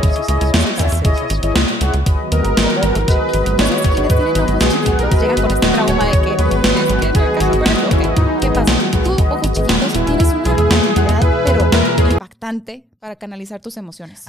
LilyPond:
<<
  \new Staff \with { instrumentName = "Supersaw synth" } { \time 4/4 \key gis \minor \tempo 4 = 118 r1 | r8 ais'4. b'4 cis''4 | b'4 gis'8. ais'16 b'4 fis'8 cis''8~ | cis''8 b'4. gis'8 fis'4 e'8 |
dis'4 r2 r8 e'8~ | e'8 gis'4. b'4 ais'8 gis'8 | }
  \new Staff \with { instrumentName = "Analog polysynth" } { \time 4/4 \key gis \minor <e' gis' cis'' dis''>8 <e' gis' cis'' dis''>8 <e' gis' cis'' dis''>16 r16 <e' gis' cis'' e''>16 r16 <e' gis' cis'' dis''>8 r16 <e' gis' cis'' dis''>16 <e' gis' cis'' dis''>16 r16 <e' gis' cis'' fis''>16 r16 | <fis' gis' b' dis''>8 <fis' gis' b' dis''>8 <fis' gis' b' dis''>16 r16 <fis' gis' b' fis''>16 r16 <fis' gis' b' dis''>8 <fis' gis' b' dis''>8 <fis' gis' b' dis''>8 <fis' gis' b' cis''>16 <fis' gis' b' dis''>16 | <fis' gis' b' dis''>8 <fis' gis' b' dis''>8 <fis' gis' b' dis''>16 r16 <fis' gis' b' fis''>16 r16 <fis' gis' b' dis''>8 <fis' gis' b' dis''>8 <fis' gis' b' dis''>8 <fis' gis' b' cis''>16 <fis' gis' b' dis''>16 | <fis' gis' b' dis''>8 <fis' gis' b' dis''>8 <fis' gis' b' dis''>16 r16 <fis' gis' b' fis''>16 r16 <fis' gis' b' dis''>8 <fis' gis' b' dis''>8 <fis' gis' b' dis''>8 <fis' gis' b' cis''>16 <fis' gis' b' dis''>16 |
<fis' gis' b' dis''>8 <fis' gis' b' dis''>8 <fis' gis' b' dis''>16 r16 <fis' gis' b' fis''>16 r16 <fis' gis' b' dis''>8 r16 <fis' gis' b' dis''>16 <fis' gis' b' dis''>16 r16 <fis' gis' b' gis''>16 r16 | <e' gis' b' e''>8 <e' gis' b' e''>8 <e' gis' b' e''>16 r16 <e' gis' b' fis''>16 r16 <e' gis' b' e''>8 <e' gis' b' e''>8 <e' gis' b' e''>8 <e' gis' b' cis''>16 <e' gis' b' e''>16 | }
  \new Staff \with { instrumentName = "Analog synth pad" } { \clef bass \time 4/4 \key gis \minor << { r1 | <dis fis b fis'>1~ | <dis fis b fis'>1~ | <dis fis b fis'>1~ |
<dis fis b fis'>1 | <b, e e' gis'>1 | } \\ { r1 | gis1~ | gis1~ | gis1~ |
gis1~ | gis1 | } >> }
  \new Staff \with { instrumentName = "Analog synth bass" } { \clef bass \time 4/4 \key gis \minor gis,,16 r16 cis,16 cis,16 e,16 r16 e,16 e,16 gis,,16 r16 gis,,16 gis,,16 cis,16 r16 cis,16 cis,16 | gis,,16 r16 dis,16 gis,,16 gis,,16 r16 gis,,16 gis,,16 gis,,16 r16 gis,,16 gis,,16 gis,,16 r16 gis,,16 gis,,16 | gis,16 r16 gis,,16 gis,,16 b,,16 r16 b,,16 b,,16 gis,,16 r16 gis,,16 gis,,16 dis,,16 r16 dis,,16 dis,,16 | gis,,16 r16 dis,16 gis,,16 gis,,16 r16 gis,,16 gis,,16 gis,,16 r16 gis,,16 gis,,16 gis,,16 r16 gis,,16 gis,,16 |
gis,16 r16 gis,,16 gis,,16 b,,16 r16 b,,16 b,,16 gis,,16 r16 gis,,16 gis,,16 dis,,16 r16 dis,,16 dis,,16 | e,16 r16 b,,16 e,16 e,16 r16 e,16 e,16 e,16 r16 e,16 e,16 e,16 r16 e,16 e,16 | }
  \new DrumStaff \with { instrumentName = "Drums" } \drummode { \time 4/4 <hh bd>16 hh16 hh16 hh16 <hh sn>16 hh16 <hh bd>16 hh16 <hh bd>16 hh16 hh16 hh16 <hh sn>16 hh16 hh16 hh16 | <hh bd>8 hh16 hh16 <hh sn>16 hh16 hh16 hh16 <hh bd>8 hh16 hh16 <hh sn>16 hh16 <hh bd>16 hh16 | <hh bd>8 hh16 hh16 <hh sn>16 hh16 <hh bd>16 hh16 <hh bd>8 hh16 hh16 <hh sn>16 hh16 hh16 hh16 | <hh bd>8 hh16 hh16 <hh sn>16 hh16 hh16 hh16 <hh bd>8 hh16 hh16 <hh sn>16 hh16 <hh bd>16 hh16 |
<hh bd>8 hh16 hh16 <hh sn>16 hh16 <hh bd>16 hh16 <hh bd>8 hh16 hh16 <hh sn>16 hh16 hh16 hh16 | <hh bd>8 hh16 hh16 <hh sn>16 hh16 hh16 hh16 <hh bd>8 hh16 hh16 <hh sn>16 hh16 <hh bd>16 hh16 | }
>>